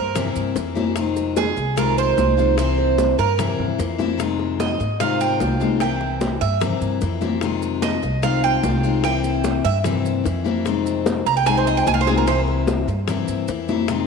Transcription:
Already playing: upright bass G2, cuban tres A#4
0.15 steel-string acoustic guitar C3 E3 A#3 C4 E4, high bongo, high conga, low conga, maracas
0.36 upright bass G2, high conga, maracas
0.55 upright bass F2, steel-string acoustic guitar E3 A#3 C4 E4, high bongo, low bongo, high conga, maracas
0.75 steel-string acoustic guitar E3 A#3 C4 E4, high bongo, high conga, maracas
0.95 steel-string acoustic guitar C3 D#3 G#3 C4 F4, high bongo, high conga, maracas
1.16 high bongo, high conga, maracas
1.37 cuban tres G#4, high bongo, high conga, maracas
1.56 upright bass C2, muted steel-string acoustic guitar stroke, high conga, maracas
1.76 steel-string acoustic guitar C3 D#3 G#3 C4 F4, cuban tres A#4, high bongo, high conga, maracas
1.98 cuban tres C5, high conga, maracas
2.16 upright bass C2, steel-string acoustic guitar D#3 G#3 C4 F4, high bongo, low bongo, high conga, maracas
2.37 steel-string acoustic guitar D#3 G#3 C4 F4, high bongo, maracas
2.57 steel-string acoustic guitar C3 E3 A#3 C4 E4, cuban tres C5, high bongo, maracas
2.78 high bongo, high conga
2.98 high bongo, high conga, maracas
3.18 upright bass G2, cuban tres A#4, muted steel-string acoustic guitar stroke, maracas
3.38 steel-string acoustic guitar C3 E3 A#3 C4 E4, high bongo, high conga, low conga, maracas
3.59 upright bass G2, high conga, low conga
3.78 upright bass F2, steel-string acoustic guitar E3 A#3 C4 E4, high bongo, low bongo, high conga, maracas
3.98 steel-string acoustic guitar E3 A#3 C4 E4, high bongo, high conga, maracas
4.18 steel-string acoustic guitar C3 D#3 G#3 C4 F4, high bongo, high conga, maracas
4.39 high bongo, high conga
4.60 cuban tres D#5, high bongo, high conga, maracas
4.80 upright bass G#2, muted steel-string acoustic guitar stroke, high conga, maracas
5.00 steel-string acoustic guitar C3 D#3 G#3 C4 F4, cuban tres F5, high bongo, high conga, maracas
5.21 cuban tres G5, high conga, maracas
5.40 upright bass C2, steel-string acoustic guitar D#3 G#3 C4 F4, high bongo, low bongo, high conga, maracas
5.60 steel-string acoustic guitar D#3 G#3 C4 F4, high bongo, high conga, maracas
5.80 steel-string acoustic guitar C3 E3 A#3 C4 E4, cuban tres G5, high bongo, high conga, maracas
6.01 high bongo, high conga
6.21 high bongo, high conga, maracas
6.41 upright bass G2, cuban tres E5, muted steel-string acoustic guitar stroke, maracas
6.60 steel-string acoustic guitar C3 E3 A#3 C4 E4, high bongo, high conga, low conga, maracas
6.81 upright bass G2, high conga, maracas
7.01 upright bass F2, steel-string acoustic guitar E3 A#3 C4 E4, high bongo, low bongo, high conga, maracas
7.21 steel-string acoustic guitar E3 A#3 C4 E4, high bongo, high conga, maracas
7.41 steel-string acoustic guitar C3 D#3 G#3 C4 F4, high bongo, high conga, maracas
7.62 high bongo, high conga, maracas
7.82 cuban tres D#5, high bongo, high conga, maracas
8.02 upright bass C2, muted steel-string acoustic guitar stroke, high conga, maracas
8.22 steel-string acoustic guitar C3 D#3 G#3 C4 F4, cuban tres F5, high bongo, high conga, maracas
8.43 cuban tres G5, high conga
8.63 upright bass C2, steel-string acoustic guitar D#3 G#3 C4 F4, high bongo, low bongo, high conga, maracas
8.83 steel-string acoustic guitar D#3 G#3 C4 F4, high bongo, maracas
9.04 steel-string acoustic guitar C3 E3 A#3 C4 E4, cuban tres G5, high bongo, maracas
9.24 high bongo, high conga, maracas
9.44 high bongo, high conga, maracas
9.64 upright bass G2, cuban tres E5, muted steel-string acoustic guitar stroke, maracas
9.84 steel-string acoustic guitar C3 E3 A#3 C4 E4, high bongo, high conga, low conga, maracas
10.05 high conga, maracas
10.24 upright bass F2, steel-string acoustic guitar E3 A#3 C4 E4, high bongo, low bongo, high conga, maracas
10.44 steel-string acoustic guitar E3 A#3 C4 E4, high bongo, high conga, maracas
10.65 steel-string acoustic guitar C3 D#3 G#3 C4 F4, high bongo, high conga, maracas
10.86 high bongo, high conga, maracas
11.06 high bongo, high conga, maracas
11.26 upright bass C2, cuban tres A#5, muted steel-string acoustic guitar stroke, high conga, maracas
11.37 cuban tres G5
11.46 steel-string acoustic guitar C3 D#3 G#3 C4 F4, cuban tres G#5, high bongo, high conga, maracas
11.57 cuban tres C5
11.67 cuban tres D#5, high conga, maracas
11.77 cuban tres G5
11.86 upright bass C2, steel-string acoustic guitar D#3 G#3 C4 F4, cuban tres G#5, high bongo, low bongo, high conga, maracas
11.94 cuban tres F5
12.01 cuban tres C5
12.06 steel-string acoustic guitar D#3 G#3 C4 F4, cuban tres G#4, high bongo, high conga, maracas
12.18 cuban tres A#4
12.27 steel-string acoustic guitar C3 E3 A#3 C4 E4, cuban tres C5, high bongo, high conga, maracas
12.48 high bongo, high conga
12.67 high bongo, high conga, maracas
12.88 upright bass G2, muted steel-string acoustic guitar stroke, maracas
13.07 steel-string acoustic guitar C3 E3 A#3 C4 E4, high bongo, high conga, low conga, maracas
13.28 upright bass G2, high conga, maracas
13.48 upright bass F2, steel-string acoustic guitar E3 A#3 C4 E4, high bongo, low bongo, high conga, maracas
13.68 steel-string acoustic guitar E3 A#3 C4 E4, high bongo, high conga, maracas
13.88 steel-string acoustic guitar C3 D#3 G#3 C4 F4, high bongo, high conga, maracas

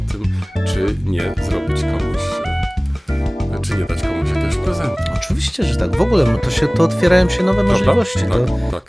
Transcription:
0.10 kick, cross-stick, ride
0.23 fingered electric bass F#2, tonewheel organ A5, kick, ride
0.42 tonewheel organ F#5, cross-stick
0.55 fingered electric bass F#2, tonewheel organ A3 D4 A4 C#5 D5, ride
0.74 kick, ride
0.88 fingered electric bass F#1, kick, cross-stick, ride
1.18 tonewheel organ A#3 D4 E4 G4, cross-stick, ride
1.37 fingered electric bass E1, tonewheel organ A#3 D4 E4 A#4, kick, ride
1.51 alto saxophone E4, muted fingered electric bass stroke, kick, cross-stick, ride
1.67 fingered electric bass D2, alto saxophone F#4
1.82 alto saxophone E4, ride
1.99 fingered electric bass F#1, alto saxophone F#4, kick, cross-stick, ride
2.14 alto saxophone D5, kick, ride
2.32 cross-stick
2.44 fingered electric bass E1, alto saxophone F#5, ride
2.63 kick, cross-stick, ride
2.77 fingered electric bass C#2, kick, ride
2.95 cross-stick
3.08 fingered electric bass C#2, tonewheel organ A#3 D4 E4 G4, ride
3.26 kick, ride
3.40 fingered electric bass F#1, kick, cross-stick, ride
3.71 tonewheel organ A#3 D4 E4 G4, cross-stick, ride
3.89 fingered electric bass E1, tonewheel organ A#3 D4 E4 G4, kick, ride
4.03 alto saxophone E4, kick, cross-stick, ride
4.22 fingered electric bass D2, alto saxophone F#4
4.34 alto saxophone E4, ride
4.52 fingered electric bass F#1, alto saxophone F#4, kick, cross-stick, ride
4.65 alto saxophone D5, kick, ride
4.84 cross-stick
4.97 fingered electric bass E1, alto saxophone E5, ride
5.16 kick, cross-stick, ride
5.30 fingered electric bass C#2, kick, ride
5.48 cross-stick
5.62 fingered electric bass C#2, tonewheel organ A#3 D4 E4 A#4, ride
5.80 kick, ride
5.93 fingered electric bass B1, alto saxophone B4, kick, cross-stick, ride
6.15 alto saxophone D5
6.25 tonewheel organ A3 C#4 D4 F#4, cross-stick, ride
6.37 alto saxophone B4
6.42 fingered electric bass A1, tonewheel organ A3 C#4 D4 F#4, kick, ride
6.57 alto saxophone B4, kick, cross-stick, ride
6.74 fingered electric bass A2
6.80 alto saxophone D5
6.90 ride
7.01 alto saxophone B4
7.07 fingered electric bass B1, kick, cross-stick, ride
7.21 alto saxophone B4, kick, ride
7.39 cross-stick
7.51 fingered electric bass A1, ride
7.70 kick, cross-stick, ride
7.84 fingered electric bass F#2, kick, ride
8.02 cross-stick
8.15 fingered electric bass F#2, tonewheel organ A3 C#4 D4 E4, ride
8.33 kick, ride
8.47 fingered electric bass B1, kick, cross-stick, ride

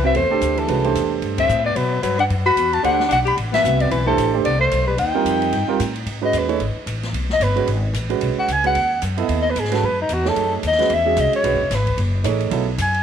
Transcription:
Already playing: upright bass C2
0.04 grand piano C4 F#4 B4 E5, alto saxophone C4, soprano saxophone E5
0.14 upright bass E2, alto saxophone A3, soprano saxophone C5, ride
0.30 grand piano A3 D4 G4 A4, muted upright bass stroke
0.41 upright bass D2, hi-hat pedal, ride
0.56 alto saxophone E3, soprano saxophone A4, ride
0.68 upright bass C2, grand piano G#3 C#4 F#4 B4, ride
0.84 grand piano A3 D4 G4 C5, ride
0.95 upright bass E2, hi-hat pedal, ride
1.22 upright bass G2, ride
1.38 alto saxophone C4, soprano saxophone E5, kick, ride
1.49 upright bass A2, hi-hat pedal
1.64 alto saxophone B3, soprano saxophone D5
1.75 upright bass B2, alto saxophone F#3, soprano saxophone B4, ride
2.02 upright bass G2, alto saxophone F#3, soprano saxophone B4, hi-hat pedal, ride
2.19 alto saxophone D4, soprano saxophone F#5, ride
2.30 upright bass F#2, ride
2.46 alto saxophone F#4, soprano saxophone B5
2.56 upright bass E2, hi-hat pedal, ride
2.72 alto saxophone F#4, soprano saxophone A5, ride
2.83 upright bass D2, grand piano A3 D4 G4 C5, alto saxophone D4, soprano saxophone F#5, ride
3.00 snare
3.09 upright bass B1, alto saxophone D4, soprano saxophone F#5, hi-hat pedal, ride
3.25 alto saxophone G4, soprano saxophone B5, ride
3.37 upright bass A1, ride
3.52 alto saxophone B3, soprano saxophone E5, snare, ride
3.64 upright bass C2, grand piano C4 F#4 B4 E5, hi-hat pedal
3.79 alto saxophone B3, soprano saxophone D5, ride
3.90 upright bass B1, alto saxophone E3, soprano saxophone B4, ride
4.06 alto saxophone E3, grand piano A3 D4 G4 C5, soprano saxophone A4
4.18 upright bass A1, hi-hat pedal, ride
4.34 grand piano A3 D4 G4 C5
4.44 upright bass C2, alto saxophone B3, soprano saxophone D5, ride
4.59 alto saxophone A3, soprano saxophone C5
4.71 upright bass B1, hi-hat pedal, ride
4.87 alto saxophone G3, soprano saxophone B4
4.97 upright bass D#2, alto saxophone D#4, soprano saxophone G5, ride
5.14 grand piano G3 C4 F4 A#4
5.25 upright bass F2, hi-hat pedal, ride
5.42 ride
5.52 upright bass G2, ride
5.68 grand piano G3 C4 F4 A#4
5.79 upright bass A2, hi-hat pedal, ride
5.96 ride
6.06 upright bass G#2, ride
6.21 grand piano G#3 C#4 F#4 B4, soprano saxophone D#5
6.33 upright bass D#2, hi-hat pedal, ride
6.38 soprano saxophone B4
6.48 grand piano A3 D#4 G#4 C#5, ride
6.59 upright bass G#1, ride
6.76 muted upright bass stroke
6.86 upright bass A1, hi-hat pedal, ride
7.03 snare, ride
7.13 upright bass B1, ride
7.30 soprano saxophone D#5, snare
7.40 upright bass G1, soprano saxophone B4, hi-hat pedal, ride
7.56 grand piano G#3 C#4 F#4 B4, ride
7.67 upright bass G#1, ride
7.93 upright bass A1, hi-hat pedal, ride
8.09 grand piano G#3 C#4 F#4 B4, ride
8.21 upright bass B1, ride
8.37 soprano saxophone F#5, muted upright bass stroke
8.48 upright bass C#2, hi-hat pedal, ride
8.52 soprano saxophone G#5
8.64 grand piano G#3 C#4 F#4 B4, soprano saxophone F#5, ride
8.75 upright bass D#2, ride
9.02 upright bass F#2, hi-hat pedal, ride
9.17 grand piano B3 E4 A4 D#5, ride
9.28 upright bass D#2, ride
9.42 soprano saxophone D#5
9.50 soprano saxophone B4
9.55 upright bass G#2, hi-hat pedal, ride
9.60 soprano saxophone G#4
9.65 snare
9.71 grand piano G#3 C#4 F#4 B4, soprano saxophone A4, snare, ride
9.82 upright bass F#2, soprano saxophone B4
10.01 soprano saxophone D#4
10.09 upright bass E2, hi-hat pedal, ride
10.13 soprano saxophone F#4
10.25 grand piano A3 D#4 G#4 C#5, soprano saxophone A4, snare
10.36 upright bass F#2, ride
10.63 upright bass D#2, hi-hat pedal, ride
10.67 soprano saxophone D#5
10.72 snare
10.79 grand piano G#3 C#4 F#4 B4, snare, ride
10.90 upright bass E2, ride
10.94 soprano saxophone E5
11.05 grand piano G#3 C#4 F#4 G#4
11.16 upright bass C2, hi-hat pedal, ride
11.20 soprano saxophone D#5
11.33 soprano saxophone C#5, ride
11.43 upright bass B1, grand piano G#3 C#4 F#4 B4, ride
11.53 upright bass F#1
11.61 upright bass E1
11.70 upright bass G#1, snare, hi-hat pedal, ride
11.75 soprano saxophone B4
11.87 kick, ride
11.97 upright bass F#1, ride
12.24 upright bass A1, grand piano A3 D#4 G#4 C#5, hi-hat pedal, ride
12.40 ride
12.51 upright bass B1, grand piano F#3 B3 E4 A4, ride
12.78 upright bass F#2, soprano saxophone G#5, hi-hat pedal, ride
12.94 ride

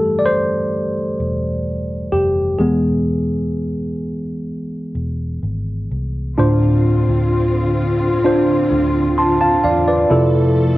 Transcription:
Already playing: fingered electric bass F1, tine electric piano E3 G3 A3 G4 A4
0.19 tine electric piano D5
0.26 tine electric piano C5
1.20 fingered electric bass E1
2.12 fingered electric bass F1, tine electric piano G4
2.59 fingered electric bass E1, tine electric piano E3 G#3 B3 G#4
4.95 fingered electric bass E1
5.43 fingered electric bass G#1
5.91 fingered electric bass C2
6.38 fingered electric bass D2, tine electric piano A2 D4 F4 C5, string section D3 C4 F4
7.09 fingered electric bass D2
8.24 tine electric piano D4 F4 C5
8.71 fingered electric bass D2
9.18 tine electric piano A5 C6
9.41 tine electric piano F5 A5
9.64 fingered electric bass E2, tine electric piano D5 F5
9.88 tine electric piano B4 D5
10.10 fingered electric bass F2, tine electric piano C3 E4 F4 A4, string section F3 A3 A4

